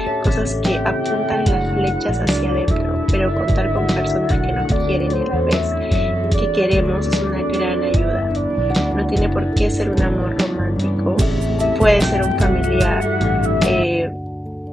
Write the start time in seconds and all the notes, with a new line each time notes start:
Already playing: A5
0.06 G4 A4 E5
0.24 A1 C4 G4 A4 E5 A5, kick, closed hi-hat
0.47 G4 A4 E5
0.64 A3 C4 G4 A4 E5 G5, snare, closed hi-hat
1.05 C4 G4 A4 E5, closed hi-hat
1.46 F#1 F#3 D4 E4 A#4 D5 F#5, kick, closed hi-hat
1.87 closed hi-hat
2.09 A#1 A#4 D5
2.13 E4
2.26 C#2 F#3 D4 E4 A#4 D5, snare, closed hi-hat
2.68 E1 D4 E4 A#4 D5 E5, kick, closed hi-hat
3.08 F#1, kick, closed hi-hat
3.28 E4 A#4 D5
3.47 G#1 D4 E4 A#4 D5, kick, closed hi-hat
3.70 E4 A#4 D5
3.89 F#3 D4 E4 A#4 D5, snare, closed hi-hat
4.28 B1 D4 E4 A#4 D5 F#5, kick, closed hi-hat
4.69 D2 D3 A3 C4 F#4 A4 D5, kick, closed hi-hat
5.07 D5, closed hi-hat
5.13 C5
5.33 E2 C4 F#4 A4 D5
5.51 D3 A3 C4 F#4 A4 D5 E5, snare, closed hi-hat
5.91 F#2 C4 F#4 A4 E5, kick, snare, closed hi-hat
5.95 D5
6.13 C4 F#4 A4 D5
6.31 D5, kick, closed hi-hat
6.54 C4 F#4 A4 D5
6.71 D2 C4 F#4 A4 D5, kick, closed hi-hat
6.94 C4 F#4 A4 D5
7.12 D3 A3 C4 F#4 A4 D5, snare, closed hi-hat
7.54 C4 F#4 A4 D5, closed hi-hat
7.94 G1 G3 B3 E4 B4 D5 E5, kick, closed hi-hat
8.35 D5, closed hi-hat
8.58 B1 E4 B4 D5
8.75 D2 G3 B3 E4 B4 D5, snare, closed hi-hat
9.15 F#1 B3 E4 B4 D5, kick, closed hi-hat
9.38 E4 B4 D5
9.56 G1, kick, closed hi-hat
9.79 E4 B4 D5
9.97 A1 B3 E4 B4 D5, kick, closed hi-hat
10.19 E4 B4 D5
10.37 G3 B3 E4 B4 D5, muted picked electric bass stroke, snare, closed hi-hat
10.60 G1
10.78 G2 B3 E4 B4 D5, closed hi-hat
11.17 A1 G3 A3 C4 E4 G4 A4 E5, kick, closed hi-hat, crash, shaker
11.22 E5
11.41 shaker
11.56 C4 G4 A4 E5, closed hi-hat, shaker
11.79 B1 G4 A4 E5, kick, shaker
11.99 A3 C4 G4 A4 E5 G5, snare, closed hi-hat, shaker
12.23 shaker
12.38 C2 C4 G4 A4 E5 F#5, kick, closed hi-hat, shaker
12.61 G4 A4 E5, shaker
12.80 kick, closed hi-hat, shaker
13.01 G4 A4 E5, shaker
13.20 A1 C4 G4 A4 E5, closed hi-hat
13.43 E5, shaker
13.60 A3 C4 G4 A4 E5, snare, closed hi-hat, shaker